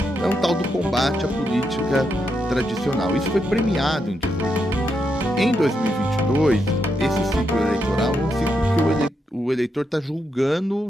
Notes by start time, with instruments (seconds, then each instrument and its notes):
Already playing: grand piano D#3 G3 A3 D5
0.00 upright bass E2, trombone D4, accordion B4, high conga, high timbale, short guiro
0.16 trombone B3, accordion G4, high bongo, high conga, high timbale, short guiro
0.32 grand piano F#3 G3 B3 D4, high bongo, long guiro
0.48 grand piano F#3 G3 B3 D4, high bongo, high conga, high timbale
0.64 grand piano F#3 G3 B3 D4, high bongo, high conga, high timbale, short guiro
0.81 upright bass D#2, trombone G3, accordion E4, high conga, short guiro
0.97 grand piano F3 G3 C4 C#4, trombone G3, accordion D#4, high bongo, high conga, high timbale, long guiro
1.13 high bongo, high conga, high timbale
1.30 upright bass D2, trombone A#3, accordion G4, high bongo, low bongo, high conga, short guiro
1.46 trombone A3, accordion F#4, high bongo, high conga, high timbale, short guiro
1.63 grand piano E3 F#3 A3 C#4, high bongo, high conga, high timbale, long guiro
1.79 grand piano E3 F#3 A3 C#4, high bongo, high conga, high timbale
1.95 grand piano E3 F#3 A3 C#4, high bongo, high conga, high timbale, short guiro
2.11 upright bass A1, trombone F#3, accordion D4, high timbale, short guiro
2.28 trombone B3, accordion F#4, high bongo, high conga, high timbale, long guiro
2.44 high bongo, high conga
2.60 upright bass D2, trombone A3, accordion F#4, high bongo, low bongo, high conga, high timbale, short guiro
2.77 trombone B3, accordion G4, high bongo, high conga, high timbale, short guiro
2.92 grand piano E3 F#3 A3 D4, trombone C#4, accordion A4, high bongo, high conga, long guiro
3.09 grand piano E3 F#3 A3 C#4, high bongo, high conga, high timbale
3.25 grand piano E3 F#3 A3 C#4, trombone A3, accordion F#4, high bongo, high conga, high timbale, short guiro
3.42 upright bass C#2, trombone F#3, accordion D4, high conga, short guiro
3.58 grand piano D#3 F3 G#3 B3, trombone F3, accordion C#4, high bongo, high conga, high timbale, long guiro
3.75 high bongo, high conga, high timbale
4.23 upright bass F#2, grand piano E3 F#3 A3 C#4, high bongo, high conga, high timbale, long guiro
4.39 trombone A3, accordion F#4, high bongo, high conga, high timbale
4.56 high bongo, high conga, high timbale, short guiro
4.72 upright bass C#2, trombone B3, accordion G4, high conga, low conga, high timbale, short guiro
4.88 grand piano E3 F#3 A3 C#4, trombone C#4, accordion A4, high bongo, high conga, high timbale, long guiro
5.05 high bongo, high conga
5.21 upright bass A1, trombone B3, accordion F#4, high bongo, low bongo, high conga, high timbale, low timbale, short guiro
5.37 grand piano E3 F#3 A3 B3, high bongo, high conga, high timbale, short guiro
5.53 grand piano D#3 G3 B3 C4, trombone A3, accordion D#4, high bongo, long guiro
5.69 trombone C4, accordion A4, high bongo, high conga, high timbale
5.86 high bongo, high conga, high timbale, short guiro
6.02 upright bass G#1, short guiro
6.18 grand piano D#3 F#3 A#3 C4, high bongo, high conga, high timbale, long guiro
6.35 high bongo, high conga, high timbale
6.51 upright bass G1, high bongo, low bongo, high conga, low timbale, short guiro
6.67 grand piano D#3 F#3 A#3 C4, high bongo, high conga, high timbale, short guiro
6.83 grand piano F3 A3 A#3 D4, high bongo, high conga, high timbale, long guiro
7.00 trombone G3, accordion D4, high bongo, high conga, high timbale
7.16 high bongo, high conga, high timbale, short guiro
7.32 upright bass D2, trombone A3, accordion F4, high conga, low conga, high timbale, short guiro
7.48 grand piano F3 A#3 D4 A4, trombone A#3, accordion G4, high bongo, high conga, high timbale, long guiro
7.65 high bongo, high conga
7.81 upright bass C2, trombone A3, accordion F4, high bongo, low bongo, high conga, high timbale, short guiro
7.98 grand piano F3 A3 A#3 D4, high bongo, high conga, high timbale, short guiro
8.14 grand piano E3 G3 A#3, trombone G3, accordion E4, high bongo, high conga, long guiro
8.30 trombone A#3, accordion G4, high bongo, high conga, high timbale
8.47 high bongo, high conga, high timbale, short guiro
8.62 upright bass G2, high conga, short guiro
8.79 grand piano E3 G3 A#3 D4, high bongo, high conga, high timbale, long guiro
8.90 high timbale
8.95 upright bass E2, high bongo, high conga
9.01 low timbale